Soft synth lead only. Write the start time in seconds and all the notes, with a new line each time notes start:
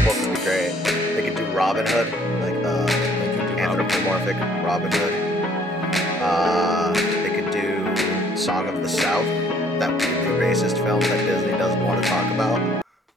0.87 G#4
1.38 C#5
2.13 B4
2.39 A4
2.64 G#4
4.93 G#4
5.44 C#5
6.20 B4
6.45 A4
6.71 G#4
8.93 A4
9.00 G#4
9.51 C#5
10.28 B4
10.53 A4
10.78 G#4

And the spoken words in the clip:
Book would be great. They could do Robin Hood, like the They could do Robin Hood. anthropomorphic Robin Hood. Uh, they could do Song of the South, that weirdly racist film that Disney doesn't want to talk about.